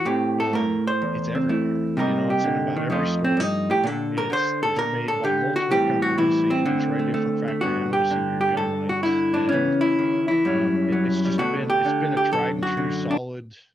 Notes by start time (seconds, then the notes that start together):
0.05 A2 A3 C4 G4
0.40 A4
0.53 A3 A#4
0.87 C5
1.02 E2
1.35 C4
1.49 A3 E4
1.97 C3 G3 A#3 D#4 A#4
2.30 G4
2.44 D3
2.77 D#3
2.90 F2 F3 A3 D#4 F4
3.24 C4
3.37 G2 D#4
3.70 A2 G4
3.84 A#2 D3 D4 A4
4.18 A#4
4.30 D3 C5
4.63 A4
4.76 A#2 A#4
5.08 A4
5.24 D3 G4
5.56 F#4
5.71 A2 E3 G3 C4 G4
6.02 F#4
6.18 E3 E4
6.50 C4
6.66 D3 A3
6.99 A3
7.14 A3
7.48 A3
7.61 G2 D3 B3 D4 F#4
7.93 G4
8.11 D3 D4
8.41 G4
8.57 G2 A4
8.89 F#4
9.03 D3 E4
9.34 D4
9.49 C#3 C#4
9.53 E3 B3
9.81 E4
9.99 D#3
10.28 E3 E4
10.45 F#2 F#3 G3 C#4
10.92 F#3 C#4
11.25 G3
11.38 B2 D3 A3 D4 F#4
11.70 G4
11.85 D3 D4
12.17 G4
12.32 F#2 A4
12.63 F#4
12.77 D3
13.11 D4